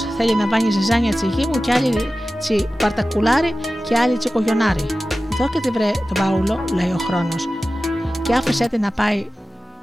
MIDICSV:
0, 0, Header, 1, 4, 480
1, 0, Start_track
1, 0, Tempo, 419580
1, 326, Time_signature, 4, 2, 24, 8
1, 9918, End_track
2, 0, Start_track
2, 0, Title_t, "Synth keys"
2, 0, Program_c, 0, 88
2, 0, Note_on_c, 0, 61, 85
2, 0, Note_on_c, 0, 64, 101
2, 0, Note_on_c, 0, 83, 118
2, 315, Note_off_c, 0, 83, 0
2, 328, Note_on_c, 0, 83, 109
2, 1269, Note_off_c, 0, 64, 0
2, 1283, Note_on_c, 0, 64, 98
2, 1750, Note_off_c, 0, 61, 0
2, 1764, Note_on_c, 0, 61, 83
2, 2244, Note_off_c, 0, 64, 0
2, 2245, Note_off_c, 0, 61, 0
2, 2245, Note_on_c, 0, 75, 108
2, 2247, Note_off_c, 0, 83, 0
2, 3203, Note_on_c, 0, 68, 94
2, 3688, Note_on_c, 0, 63, 88
2, 4152, Note_off_c, 0, 75, 0
2, 4166, Note_on_c, 0, 75, 105
2, 5109, Note_off_c, 0, 68, 0
2, 5123, Note_on_c, 0, 68, 99
2, 5588, Note_off_c, 0, 63, 0
2, 5602, Note_on_c, 0, 63, 86
2, 6084, Note_off_c, 0, 63, 0
2, 6084, Note_off_c, 0, 68, 0
2, 6086, Note_off_c, 0, 75, 0
2, 6086, Note_on_c, 0, 83, 117
2, 7044, Note_on_c, 0, 64, 101
2, 7525, Note_on_c, 0, 61, 83
2, 7996, Note_off_c, 0, 83, 0
2, 8009, Note_on_c, 0, 83, 114
2, 8950, Note_off_c, 0, 64, 0
2, 8963, Note_on_c, 0, 64, 100
2, 9431, Note_off_c, 0, 61, 0
2, 9445, Note_on_c, 0, 61, 78
2, 9918, Note_off_c, 0, 61, 0
2, 9918, Note_off_c, 0, 64, 0
2, 9918, Note_off_c, 0, 83, 0
2, 9918, End_track
3, 0, Start_track
3, 0, Title_t, "808-style bass"
3, 0, Program_c, 1, 38
3, 0, Note_on_c, 1, 37, 106
3, 325, Note_on_c, 1, 40, 102
3, 342, Note_off_c, 1, 37, 0
3, 685, Note_on_c, 1, 37, 100
3, 702, Note_off_c, 1, 40, 0
3, 1027, Note_off_c, 1, 37, 0
3, 1045, Note_on_c, 1, 37, 110
3, 1406, Note_on_c, 1, 44, 99
3, 1424, Note_off_c, 1, 37, 0
3, 1520, Note_off_c, 1, 44, 0
3, 1526, Note_on_c, 1, 37, 107
3, 1987, Note_off_c, 1, 37, 0
3, 2006, Note_on_c, 1, 49, 103
3, 2236, Note_off_c, 1, 49, 0
3, 2246, Note_on_c, 1, 32, 106
3, 2606, Note_on_c, 1, 44, 99
3, 2623, Note_off_c, 1, 32, 0
3, 2948, Note_off_c, 1, 44, 0
3, 2965, Note_on_c, 1, 32, 105
3, 3326, Note_on_c, 1, 39, 99
3, 3343, Note_off_c, 1, 32, 0
3, 3440, Note_off_c, 1, 39, 0
3, 3446, Note_on_c, 1, 39, 106
3, 4840, Note_off_c, 1, 39, 0
3, 5366, Note_on_c, 1, 32, 108
3, 5605, Note_on_c, 1, 44, 94
3, 5622, Note_off_c, 1, 32, 0
3, 5833, Note_off_c, 1, 44, 0
3, 5845, Note_on_c, 1, 32, 108
3, 6076, Note_off_c, 1, 32, 0
3, 6086, Note_on_c, 1, 37, 108
3, 6325, Note_on_c, 1, 44, 99
3, 6342, Note_off_c, 1, 37, 0
3, 6553, Note_off_c, 1, 44, 0
3, 6806, Note_on_c, 1, 37, 104
3, 7045, Note_on_c, 1, 49, 102
3, 7062, Note_off_c, 1, 37, 0
3, 7273, Note_off_c, 1, 49, 0
3, 7285, Note_on_c, 1, 37, 112
3, 8006, Note_on_c, 1, 40, 101
3, 8023, Note_off_c, 1, 37, 0
3, 8366, Note_on_c, 1, 37, 97
3, 8383, Note_off_c, 1, 40, 0
3, 8708, Note_off_c, 1, 37, 0
3, 8727, Note_on_c, 1, 37, 105
3, 9086, Note_on_c, 1, 44, 98
3, 9103, Note_off_c, 1, 37, 0
3, 9200, Note_off_c, 1, 44, 0
3, 9206, Note_on_c, 1, 37, 104
3, 9667, Note_off_c, 1, 37, 0
3, 9685, Note_on_c, 1, 49, 106
3, 9916, Note_off_c, 1, 49, 0
3, 9918, End_track
4, 0, Start_track
4, 0, Title_t, "Drums"
4, 325, Note_on_c, 9, 42, 77
4, 440, Note_off_c, 9, 42, 0
4, 690, Note_on_c, 9, 42, 80
4, 805, Note_off_c, 9, 42, 0
4, 1044, Note_on_c, 9, 42, 77
4, 1159, Note_off_c, 9, 42, 0
4, 1286, Note_on_c, 9, 42, 86
4, 1400, Note_off_c, 9, 42, 0
4, 1642, Note_on_c, 9, 42, 83
4, 1756, Note_off_c, 9, 42, 0
4, 1762, Note_on_c, 9, 42, 87
4, 1877, Note_off_c, 9, 42, 0
4, 1886, Note_on_c, 9, 42, 45
4, 1966, Note_off_c, 9, 42, 0
4, 1966, Note_on_c, 9, 42, 51
4, 2006, Note_on_c, 9, 37, 92
4, 2006, Note_on_c, 9, 38, 113
4, 2046, Note_off_c, 9, 42, 0
4, 2046, Note_on_c, 9, 42, 58
4, 2120, Note_off_c, 9, 37, 0
4, 2120, Note_off_c, 9, 38, 0
4, 2126, Note_off_c, 9, 42, 0
4, 2126, Note_on_c, 9, 42, 63
4, 2205, Note_off_c, 9, 42, 0
4, 2205, Note_on_c, 9, 42, 70
4, 2285, Note_off_c, 9, 42, 0
4, 2285, Note_on_c, 9, 42, 71
4, 2400, Note_off_c, 9, 42, 0
4, 2611, Note_on_c, 9, 42, 83
4, 2725, Note_off_c, 9, 42, 0
4, 2964, Note_on_c, 9, 42, 74
4, 3078, Note_off_c, 9, 42, 0
4, 3205, Note_on_c, 9, 38, 122
4, 3206, Note_on_c, 9, 42, 87
4, 3320, Note_off_c, 9, 38, 0
4, 3320, Note_off_c, 9, 42, 0
4, 3562, Note_on_c, 9, 42, 85
4, 3676, Note_off_c, 9, 42, 0
4, 3804, Note_on_c, 9, 42, 78
4, 3918, Note_off_c, 9, 42, 0
4, 4166, Note_on_c, 9, 42, 80
4, 4280, Note_off_c, 9, 42, 0
4, 4531, Note_on_c, 9, 42, 81
4, 4645, Note_off_c, 9, 42, 0
4, 4884, Note_on_c, 9, 42, 73
4, 4999, Note_off_c, 9, 42, 0
4, 5126, Note_on_c, 9, 42, 87
4, 5241, Note_off_c, 9, 42, 0
4, 5481, Note_on_c, 9, 42, 85
4, 5596, Note_off_c, 9, 42, 0
4, 5602, Note_on_c, 9, 42, 85
4, 5716, Note_off_c, 9, 42, 0
4, 5724, Note_on_c, 9, 42, 70
4, 5839, Note_off_c, 9, 42, 0
4, 5841, Note_on_c, 9, 46, 53
4, 5846, Note_on_c, 9, 38, 113
4, 5956, Note_off_c, 9, 46, 0
4, 5961, Note_off_c, 9, 38, 0
4, 6086, Note_on_c, 9, 42, 80
4, 6200, Note_off_c, 9, 42, 0
4, 6451, Note_on_c, 9, 42, 84
4, 6565, Note_off_c, 9, 42, 0
4, 6805, Note_on_c, 9, 42, 75
4, 6919, Note_off_c, 9, 42, 0
4, 7046, Note_on_c, 9, 38, 127
4, 7046, Note_on_c, 9, 42, 87
4, 7160, Note_off_c, 9, 38, 0
4, 7161, Note_off_c, 9, 42, 0
4, 7401, Note_on_c, 9, 42, 85
4, 7516, Note_off_c, 9, 42, 0
4, 7644, Note_on_c, 9, 42, 81
4, 7759, Note_off_c, 9, 42, 0
4, 8005, Note_on_c, 9, 42, 79
4, 8120, Note_off_c, 9, 42, 0
4, 8371, Note_on_c, 9, 42, 83
4, 8486, Note_off_c, 9, 42, 0
4, 8724, Note_on_c, 9, 42, 76
4, 8838, Note_off_c, 9, 42, 0
4, 8966, Note_on_c, 9, 42, 86
4, 9081, Note_off_c, 9, 42, 0
4, 9321, Note_on_c, 9, 42, 86
4, 9436, Note_off_c, 9, 42, 0
4, 9442, Note_on_c, 9, 42, 86
4, 9556, Note_off_c, 9, 42, 0
4, 9566, Note_on_c, 9, 42, 46
4, 9645, Note_off_c, 9, 42, 0
4, 9645, Note_on_c, 9, 42, 51
4, 9687, Note_on_c, 9, 37, 95
4, 9687, Note_on_c, 9, 38, 112
4, 9725, Note_off_c, 9, 42, 0
4, 9725, Note_on_c, 9, 42, 59
4, 9801, Note_off_c, 9, 37, 0
4, 9801, Note_off_c, 9, 38, 0
4, 9806, Note_off_c, 9, 42, 0
4, 9806, Note_on_c, 9, 42, 64
4, 9918, Note_off_c, 9, 42, 0
4, 9918, End_track
0, 0, End_of_file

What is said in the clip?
Θέλει να βάνει ζυζάνια τσιγί μου και άλλη τσι παρτακουλάρι και άλλη τσι κογιονάρι. Δώκε τη βρε τον Παούλο, λέει ο χρόνος. Και άφησε τη να πάει